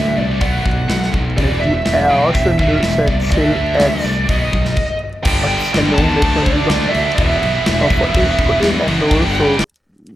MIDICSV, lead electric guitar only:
0, 0, Header, 1, 2, 480
1, 0, Start_track
1, 0, Key_signature, 1, "minor"
1, 0, Tempo, 482703
1, 1378, Time_signature, 4, 2, 24, 8
1, 9589, End_track
2, 0, Start_track
2, 0, Title_t, "Lead electric guitar"
2, 0, Program_c, 0, 29
2, 0, Note_on_c, 0, 76, 89
2, 131, Note_off_c, 0, 76, 0
2, 171, Note_on_c, 0, 74, 69
2, 396, Note_off_c, 0, 74, 0
2, 410, Note_on_c, 0, 78, 87
2, 1095, Note_off_c, 0, 78, 0
2, 1363, Note_on_c, 0, 74, 95
2, 1589, Note_off_c, 0, 74, 0
2, 1593, Note_on_c, 0, 76, 93
2, 2082, Note_on_c, 0, 79, 83
2, 2102, Note_off_c, 0, 76, 0
2, 2327, Note_on_c, 0, 76, 83
2, 2339, Note_off_c, 0, 79, 0
2, 2561, Note_off_c, 0, 76, 0
2, 2573, Note_on_c, 0, 76, 91
2, 3040, Note_off_c, 0, 76, 0
2, 3044, Note_on_c, 0, 74, 70
2, 3288, Note_off_c, 0, 74, 0
2, 3292, Note_on_c, 0, 76, 94
2, 3998, Note_off_c, 0, 76, 0
2, 3998, Note_on_c, 0, 74, 94
2, 4269, Note_off_c, 0, 74, 0
2, 4273, Note_on_c, 0, 75, 66
2, 4949, Note_off_c, 0, 75, 0
2, 5205, Note_on_c, 0, 79, 109
2, 5433, Note_off_c, 0, 79, 0
2, 5445, Note_on_c, 0, 79, 104
2, 5899, Note_off_c, 0, 79, 0
2, 5907, Note_on_c, 0, 81, 101
2, 6387, Note_on_c, 0, 74, 98
2, 6419, Note_off_c, 0, 81, 0
2, 6860, Note_off_c, 0, 74, 0
2, 6864, Note_on_c, 0, 76, 90
2, 7104, Note_off_c, 0, 76, 0
2, 7116, Note_on_c, 0, 76, 95
2, 8524, Note_off_c, 0, 76, 0
2, 9035, Note_on_c, 0, 79, 114
2, 9254, Note_off_c, 0, 79, 0
2, 9266, Note_on_c, 0, 79, 100
2, 9589, Note_off_c, 0, 79, 0
2, 9589, End_track
0, 0, End_of_file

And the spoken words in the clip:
enlig men du er også nødt til at, at tage nogen med på en lytter. Og for en, på en eller anden måde få,